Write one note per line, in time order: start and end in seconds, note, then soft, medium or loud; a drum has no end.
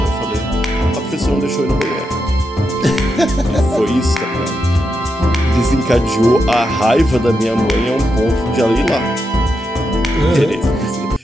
0.00 0.46 G3 medium
0.00 0.47 B3 medium
0.00 0.48 E4 medium
0.00 1.21 G4 medium
0.00 0.48 A4 medium
0.00 1.21 E5 medium
0.00 1.19 A5 medium
0.00 1.20 B5 medium
0.05 kick loud
0.05 shaker soft
0.23 shaker soft
0.34 kick medium
0.34 low conga medium
0.34 shaker medium
0.49 0.82 F1 medium
0.49 1.19 G3 medium
0.49 1.19 B3 medium
0.49 1.20 E4 medium
0.49 shaker soft
0.54 1.21 A4 medium
0.64 finger snap loud
0.64 shaker soft
0.80 0.89 F2 loud
0.80 low conga medium
0.80 shaker soft
0.94 shaker medium
1.11 shaker soft
1.20 1.33 G1 medium
1.20 2.81 G3 medium
1.20 2.82 C4 medium
1.20 2.83 F4 medium
1.20 3.55 A4 medium
1.20 3.55 C6 medium
1.20 kick loud
1.20 low conga medium
1.20 shaker soft
1.25 2.84 A4 medium
1.40 shaker soft
1.53 shaker medium
1.69 1.77 G1 medium
1.69 low conga medium
1.69 shaker soft
1.81 finger snap medium
1.81 shaker soft
1.99 shaker soft
2.11 low conga medium
2.11 shaker medium
2.28 2.45 C2 medium
2.28 shaker soft
2.40 kick loud
2.40 shaker soft
2.57 2.65 G2 medium
2.57 low conga medium
2.57 shaker soft
2.69 shaker medium
2.84 3.54 G3 medium
2.84 3.54 C4 medium
2.84 3.55 F4 medium
2.84 shaker soft
2.89 3.56 A4 medium
2.98 3.10 G1 medium
2.98 finger snap medium
2.98 low conga medium
2.98 shaker soft
3.15 shaker soft
3.28 3.49 G1 medium
3.28 shaker medium
3.45 low conga medium
3.45 shaker soft
3.55 3.69 D2 medium
3.55 5.16 F3 medium
3.55 5.17 C4 medium
3.55 5.18 E4 medium
3.55 5.91 G4 medium
3.55 5.91 E5 medium
3.55 8.25 C6 medium
3.55 kick loud
3.55 shaker soft
3.59 5.19 G4 medium
3.75 shaker soft
3.87 low conga medium
3.87 shaker medium
4.05 4.13 D2 loud
4.05 shaker soft
4.17 finger snap loud
4.17 shaker soft
4.34 low conga medium
4.34 shaker soft
4.47 shaker medium
4.63 4.80 F2 medium
4.63 shaker soft
4.75 kick loud
4.75 low conga medium
4.75 shaker soft
4.93 shaker soft
5.05 kick medium
5.05 shaker medium
5.19 5.57 D2 medium
5.19 5.89 F3 medium
5.19 5.90 C4 medium
5.19 5.90 E4 medium
5.19 low conga medium
5.19 shaker soft
5.24 5.91 G4 medium
5.34 finger snap loud
5.34 shaker soft
5.52 shaker soft
5.64 5.75 A1 loud
5.64 low conga medium
5.64 shaker medium
5.82 shaker soft
5.90 6.04 A1 medium
5.90 7.52 G3 medium
5.90 7.52 C4 medium
5.90 7.53 E4 medium
5.90 11.16 A4 medium
5.90 10.60 G5 medium
5.90 kick loud
5.90 shaker soft
5.95 7.54 A4 medium
6.12 shaker soft
6.23 low conga medium
6.23 shaker medium
6.40 6.48 A1 loud
6.40 shaker soft
6.53 finger snap medium
6.53 shaker soft
6.69 low conga medium
6.69 shaker soft
6.82 shaker medium
6.99 7.16 C2 medium
6.99 shaker soft
7.11 kick loud
7.11 low conga medium
7.11 shaker soft
7.28 7.36 A2 medium
7.28 shaker soft
7.41 shaker medium
7.55 8.24 G3 medium
7.55 8.25 C4 medium
7.55 8.26 E4 medium
7.55 low conga medium
7.55 shaker soft
7.60 8.27 A4 medium
7.69 7.80 A1 medium
7.69 finger snap medium
7.69 shaker soft
7.87 shaker soft
7.99 8.20 A1 medium
7.99 low conga medium
7.99 shaker medium
8.17 shaker soft
8.26 8.39 F1 medium
8.26 9.88 G3 medium
8.26 9.88 B3 medium
8.26 9.89 E4 medium
8.26 10.62 E5 medium
8.26 10.62 B5 medium
8.26 kick loud
8.26 shaker soft
8.31 9.90 A4 medium
8.46 low conga medium
8.46 shaker soft
8.59 shaker medium
8.75 8.83 F1 loud
8.75 shaker soft
8.88 finger snap medium
8.88 low conga medium
8.88 shaker soft
9.05 shaker soft
9.17 shaker medium
9.34 9.51 A1 medium
9.34 low conga medium
9.34 shaker soft
9.46 kick loud
9.46 shaker soft
9.64 shaker soft
9.75 kick medium
9.75 low conga medium
9.75 shaker medium
9.90 10.24 F1 medium
9.90 10.60 G3 medium
9.90 10.60 B3 medium
9.90 10.61 E4 medium
9.90 shaker soft
9.95 10.62 A4 medium
10.05 finger snap medium
10.05 shaker soft
10.22 10.30 F2 loud
10.22 low conga medium
10.22 shaker soft
10.34 shaker medium
10.52 shaker soft
10.62 10.74 G1 medium
10.62 11.16 G3 medium
10.62 11.16 C4 medium
10.62 11.16 F4 medium
10.62 11.16 C6 medium
10.62 kick loud
10.62 low conga medium
10.62 shaker soft
10.67 11.16 A4 medium
10.81 shaker soft
10.94 shaker medium
11.10 11.16 G1 loud
11.10 low conga medium
11.10 shaker soft